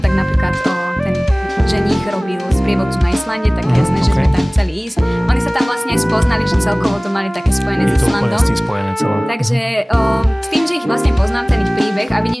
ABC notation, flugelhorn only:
X:1
M:4/4
L:1/16
Q:"Swing 16ths" 1/4=97
K:Cdor
V:1 name="Flugelhorn"
c2 c4 d2 G4 A2 G2 | F4 E3 A6- A z2 | B2 B4 _c6 F4 | G4 B2 B2 A6 z2 |
B2 G2 F2 F2 G2 G4 A2 |]